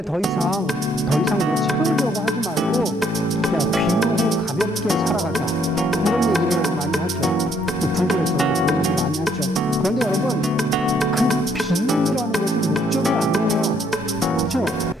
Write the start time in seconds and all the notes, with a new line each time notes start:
0.24 B2 D3 F#3 A3 B3 D4 F#4 A4, shaker
0.41 shaker
0.53 shaker
0.69 D3 A3 B3 F#4, cross-stick, shaker
0.82 shaker
0.98 shaker
1.11 D3 A3 B3 F#4, shaker
1.27 cross-stick, shaker
1.40 D3 A3 B3 F#4, shaker
1.56 shaker
1.69 cross-stick, shaker
1.85 D3 A3 B3 F#4, shaker
1.98 cross-stick, shaker
2.15 shaker
2.28 cross-stick, shaker
2.43 shaker
2.57 A2 E3 G3 A3 C#4 G4, shaker
2.74 shaker
2.86 shaker
3.02 E3 A3 C#4 G4, cross-stick, shaker
3.15 shaker
3.31 shaker
3.44 E3 A3 C#4 G4, cross-stick, shaker
3.60 shaker
3.73 E3 A3 C#4 G4, shaker
3.89 shaker
4.02 cross-stick, shaker
4.18 E3 A3 C#4 G4, shaker
4.32 shaker
4.48 shaker
4.61 cross-stick, shaker
4.76 shaker
4.90 F#2 E3 F#3 A#3 C#4 E4 F#4 A#4, shaker
5.07 shaker
5.19 shaker
5.35 E3 A#3 C#4 F#4, cross-stick, shaker
5.48 shaker
5.64 shaker
5.77 E3 A#3 C#4 F#4, shaker
5.93 cross-stick, shaker
6.06 E3 A#3 C#4 F#4, shaker
6.22 shaker
6.35 cross-stick, shaker
6.51 E3 A#3 C#4 F#4, shaker
6.64 cross-stick, shaker
6.81 shaker
6.94 cross-stick, shaker
7.09 shaker
7.23 E3 A#3 C#4 F#4, shaker
7.40 shaker
7.52 shaker
7.68 E3 A#3 C#4 F#4, cross-stick, shaker
7.81 shaker
7.97 shaker
8.10 E3 A#3 C#4 F#4, cross-stick, shaker
8.26 shaker
8.39 E3 A#3 C#4 F#4, shaker
8.55 shaker
8.68 cross-stick, shaker
8.84 E3 A#3 C#4 F#4, shaker
8.98 shaker
9.14 shaker
9.27 cross-stick, shaker
9.42 shaker
9.56 B2 D3 A3 B3 D4 F#4 A4, shaker
9.73 shaker
9.85 shaker
10.01 D3 A3 B3 F#4, cross-stick, shaker
10.14 shaker
10.30 shaker
10.43 D3 A3 B3 F#4, shaker
10.59 cross-stick, shaker
10.72 D3 A3 B3 F#4, shaker
10.88 shaker
11.01 cross-stick, shaker
11.17 D3 A3 B3 F#4, shaker
11.30 cross-stick, shaker
11.47 shaker
11.60 cross-stick, shaker
11.75 shaker
11.89 A2 E3 G3 A3 C#4 G4, shaker
12.06 shaker
12.18 shaker
12.34 E3 A3 C#4 G4, cross-stick, shaker
12.47 shaker
12.63 shaker
12.76 E3 A3 C#4 G4, cross-stick, shaker
12.92 shaker
13.05 E3 A3 C#4 G4, shaker
13.22 shaker
13.34 cross-stick, shaker
13.50 E3 A3 C#4 G4, shaker
13.64 shaker
13.80 shaker
13.93 cross-stick, shaker
14.09 shaker
14.22 F#2 E3 F#3 A#3 C#4 E4 F#4 A#4, shaker
14.39 shaker
14.51 shaker
14.67 E3 A#3 C#4 F#4, cross-stick, shaker
14.80 shaker